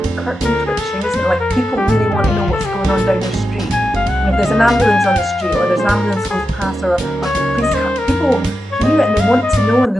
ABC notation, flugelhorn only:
X:1
M:3/4
L:1/8
Q:"Swing" 1/4=164
K:F
V:1 name="Flugelhorn"
z2 B _A =A =B | c B A G A G | [K:Eblyd] F A G A2 z | z2 _a f _g f |
e f _a g f e | d c B A _A z | z2 B _d2 e | c B3 z _d |
e2 f e d2 |]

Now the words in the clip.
curtain twitching isn't it? Like people really want to know what's going on down their street. You know if there's an ambulance on the street or there's an ambulance goes past or a, a police car people hear it and they want to know and they